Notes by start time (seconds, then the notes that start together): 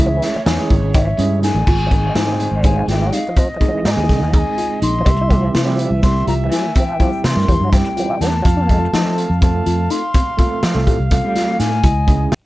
Already playing: C#2 G#3 C#4 E4 C#5 E5
0.00 G#4
0.22 snare, closed hi-hat
0.46 E2 D#4 G#5, snare, closed hi-hat, shaker
0.57 G#3 C#4 E4 G#4
0.70 G#1 E4, kick, closed hi-hat
0.94 D#4 G5, kick, closed hi-hat, shaker
0.99 E5
1.18 G2 G#3 C#4 E4 G#4, closed hi-hat
1.42 D#4 G#4 G#5, snare, closed hi-hat, shaker
1.54 A1
1.67 G#1 F4 G#4, kick, crash, shaker
1.90 G#3 C4 D#4 G#4, kick, closed hi-hat, shaker
2.15 G#2 D#4 C5, snare, closed hi-hat
2.26 G#3 C4 D#4 G#4
2.39 closed hi-hat, shaker
2.51 G#1
2.63 G#3 C4 D#4 G#4 G#5, kick, closed hi-hat, shaker
2.88 G#1 F4 D#5 G5, snare, closed hi-hat
3.12 D#4 F5, closed hi-hat, shaker
3.37 C4 D#5, kick, closed hi-hat, shaker
3.60 G#3 C4 D#4 G#4, kick, closed hi-hat, shaker
3.85 G#2 A#5, snare, closed hi-hat
3.91 G#5
3.96 D#2 G#3 C4 D#4 G#4
4.09 C2 G#4, kick, snare, closed hi-hat, shaker
4.21 D#2
4.33 G#3 C4 D#4 G#4 A#5, kick, closed hi-hat, shaker
4.39 G#5
4.58 F4, closed hi-hat
4.82 A#1 D#4 C6, closed hi-hat
5.06 C2 G4 E5, kick, closed hi-hat, shaker
5.30 G3 C4 E4 G4, kick, closed hi-hat, shaker
5.54 C3 E4 E5, snare, closed hi-hat
5.66 G3 C4 E4 G4
5.78 closed hi-hat, shaker
5.90 C2
6.02 G3 C4 E4 G4 C6, kick, snare, closed hi-hat, shaker
6.27 C2 F4 A#5, closed hi-hat
6.51 E4 G#5, snare, closed hi-hat, shaker
6.76 C4 G5, kick, closed hi-hat, shaker
6.99 G3 C4 E4 G4, kick, closed hi-hat, shaker
7.24 C3 C6, snare, closed hi-hat, shaker
7.35 G2 G3 C4 E4 A#4
7.48 E2 G4, kick, closed hi-hat
7.60 G2
7.72 G3 C4 E4 G4 G5, kick, snare, closed hi-hat, shaker
7.97 F4, closed hi-hat
8.20 E2 E4 A5, snare, closed hi-hat, shaker
8.45 F2 F4 F5, kick, closed hi-hat, shaker
8.68 A3 C4 F4 A4, kick, closed hi-hat
8.93 F3 D#4 D#5, snare, closed hi-hat
9.04 A3 C4 F4 A4
9.17 F5, closed hi-hat, shaker
9.29 F2
9.41 A3 C4 F4 A4 A5, kick, closed hi-hat, shaker
9.66 F2 F4, closed hi-hat
9.90 D#4 C6, closed hi-hat, shaker
10.14 C4, kick, closed hi-hat, shaker
10.37 A3 C4 F4 A4, kick, closed hi-hat, shaker
10.63 F3, snare, closed hi-hat
10.74 C2 A3 C4 F4 A4
10.87 A2 G4, kick, closed hi-hat, shaker
10.98 C2
11.10 A3 C4 F4 A4 F5, kick, closed hi-hat, shaker
11.36 F4, snare, closed hi-hat
11.59 A2 D#4 G#5, snare, closed hi-hat, shaker
11.83 C#2 E4 D#5, kick, closed hi-hat, shaker
12.07 G#3 C#4 E4 G#4, kick, closed hi-hat, shaker